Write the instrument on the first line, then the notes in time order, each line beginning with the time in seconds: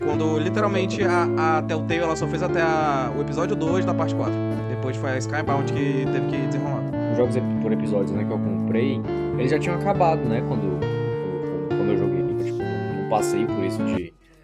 steel-string acoustic guitar
Already playing: G3 F4 G4
0.12 A2 E4
0.71 G3
1.00 A2 C#4 F4
1.62 E4
1.91 D2 G4
2.21 D3
2.49 F4
2.78 D3 E4
3.11 D4
3.38 D4
3.67 A2 C#4
3.99 A3
4.27 E4
4.51 D4
4.57 A3 E4
5.19 A4
5.47 A#2 D3 G3 A#3 G4
5.77 D3
6.06 F4
6.33 D3 E4
6.67 C#3
6.93 A#2 D4
7.24 A2 D3 A3 E4
7.56 D3
7.86 A3
8.14 A2 C#4
8.43 E3
8.74 A3
9.03 D2 D3 G3 A3
9.08 F4
9.33 D3
9.65 G4
9.95 D3 A4
10.25 G3
10.53 A3
10.82 A#2 A#4
11.12 D3
11.43 D4
11.71 D3 F4
12.02 C#3
12.31 A#2
12.60 A2 G4
12.90 D3
13.20 F4
13.49 A2 E4
13.79 A3 C#4
13.93 D4